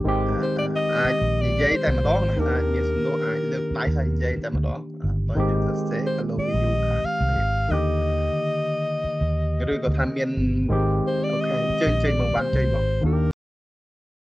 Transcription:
X:1
M:4/4
L:1/16
Q:1/4=90
K:Ablyd
V:1 name="Alto saxophone"
z2 c d e4 d2 c4 B2- | B8- B2 z6 | z4 c2 e4 f4 e2- | e12- e2 z2 |
z2 c d e4 d2 c4 B2 |]
V:2 name="Tine electric piano"
[E,A,CG]12- [E,A,CG]2 [E,B,DG]2- | [E,B,DG]12- [E,B,DG]2 z2 | [E,A,CG]12- [E,A,CG]2 [D,E,B,G]2- | [D,E,B,G]12- [D,E,B,G]2 z2 |
[E,A,CG]12- [E,A,CG]2 [E,B,D_G=G]2 |]
V:3 name="Fingered electric bass" clef=bass
A,,,2 z4 z B,,,3 z C,, A,,,2 E,,2- | E,,2 z4 z E,,3 z D,, z2 G,,,2 | A,,,2 z4 z B,,,3 z C,, A,,,2 E,,2- | E,,2 z4 z E,,3 z D,, z2 G,,,2 |
A,,,2 z4 z B,,,3 z C,, A,,,2 E,,2 |]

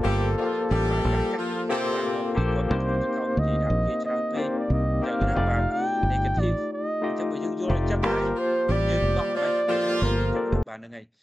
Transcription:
X:1
M:4/4
L:1/16
Q:"Swing 16ths" 1/4=90
K:Gm
V:1 name="Flugelhorn"
A12- A2 z2 | c4 e4 e2 c d e2 f2- | f2 g4 d2 e4 z4 | B2 c2 d4 d4 B3 A |]
V:2 name="Tine electric piano"
[B,FGAc]6 z4 [B,FGAc]4 [B,FGAc]2 | [B,CEGc]6 z4 [B,CEGd]4 [B,CEGc]2 | [A,EFGd]6 z4 [A,EFGe]4 [A,EFGd]2 | [B,FG=Bca]6 z4 [_B,FGAc]4 [B,FGAd]2 |]
V:3 name="Horn section"
[G,G]2 [F,F]2 [G,G]4 [F,F]2 [C,C]4 z2 | z16 | z16 | [G,G]2 [F,F]2 [G,G]4 [F,F]2 [F,F]4 z2 |]
V:4 name="Fingered electric bass" clef=bass
G,,,2 z2 A,,,2 B,,, z6 z B,,,2 | C,,2 z2 D,,2 B,,, z4 z C,,2 z G,,, | F,,,2 z2 G,,,2 A,,, z6 z F,,,2 | G,,,2 z2 A,,,2 F,,, z4 z G,,,2 z F,,, |]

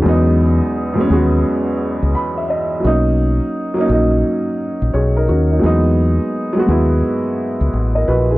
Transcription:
X:1
M:4/4
L:1/16
Q:"Swing 16ths" 1/4=86
K:Elyd
V:1 name="Upright piano"
[CF] z8 z3 b e d2 | z12 [Gc] [DA] [CF] [A,D]- | [A,D] z12 [Ad] [FB] [DG] |]
V:2 name="Upright piano"
[E,,F,G,B,D]4- [E,,F,G,B,D] [E,,F,G,B,C] [F,G,B,F]6- [F,G,B,F] z3 | [F,A,CD]4- [F,A,CD] [F,A,CD] [F,A,CD]6- [F,A,CD] z3 | [F,G,B,D]4- [F,G,B,D] [F,G,B,F] [F,G,B,E]6- [F,G,B,E] z3 |]
V:3 name="Fingered electric bass" clef=bass
E,,3 z3 D,,2 z3 C,, z4 | B,,,3 z3 A,,,2 z3 A,,, B,,,2 D,,2 | E,,3 z3 D,,2 z3 C,, =A,,,2 ^A,,,2 |]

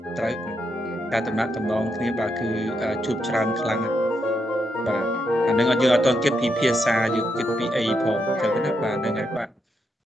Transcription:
X:1
M:3/4
L:1/16
Q:1/4=115
K:Fm
V:1 name="Flute"
a c'2 b a g2 f a2 g2 | f g a2 f2 a2 g2 a2 | b d'2 e' d' c'2 b d'2 c'2 | b c' d'2 b4 c'2 d'2 |
[K:Bblyd] d'6 e'2 f'2 d'2 | e'2 d'2 c' b2 a g2 z2 |]
V:2 name="Oboe"
a4 f4 g4 | a8 f4 | g4 f4 f4- | f4 g2 f2 e4 |
[K:Bblyd] d2 e4 z2 d4 | g4 e4 e2 g2 |]
V:3 name="French horn"
A c2 B A G2 F A2 G2 | F G A2 F2 A2 G2 A2 | B d2 e d c2 B d2 c2 | B c d2 B4 c2 d2 |
[K:Bblyd] d6 E2 F2 d2 | E2 d2 c B2 A G2 z2 |]
V:4 name="Clarinet"
F, A, F, A, F, A, F, A, B, C B, C | A, C A, C A, C A, C A, C A, C | B, D B, D B, D B, D F E F E | B, D B, D B, D B, D B, D B, D |
[K:Bblyd] B, F, D, B, z D, B, F, D, B, F, D, | G, E, E, G, z E, G, E, E, G, E, E, |]
V:5 name="Bassoon" clef=bass
F,,4 F,,4 =E,,4 | F,,4 F,,4 F,,4 | B,,4 B,,4 =A,,4 | B,,4 B,,4 B,,4 |
[K:Bblyd] B,, B,, B,, B,, z B,, B,, B,, B,, B,, B,, B,, | C, C, C, C, z C, C, C, C, C, C, C, |]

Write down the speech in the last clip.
ត្រូវបាទយើងការតំណាក់តំណងគ្នាបាទគឺអឺជួបច្រើនខ្លាំងណាស់បាទឥឡូវអាហ្នឹងយើងអត់ទាន់គិតពីភាសាយើងគិតពីអីផងអញ្ចឹងណាបាទហ្នឹងហើយបាទ